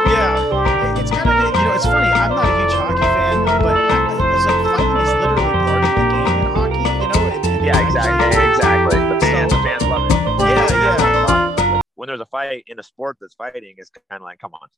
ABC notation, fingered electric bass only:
X:1
M:4/4
L:1/16
Q:"Swing 16ths" 1/4=102
K:F
V:1 name="Fingered electric bass" clef=bass
C,,3 C,,2 A,,,3 B,,,2 F,, z B,,,4 | F,,,3 F,,,2 F,,,4- F,,, C,, z F,,,4 | C,,3 C,,2 F,,3 B,,,2 F,, z C,,4 | F,, z F,, F,,2 C,,4- C,, F,,2 z2 D,,2 |
C,, z C,, C,,2 A,,,3 B,,,2 B,,,2 z2 _G,,,2 |]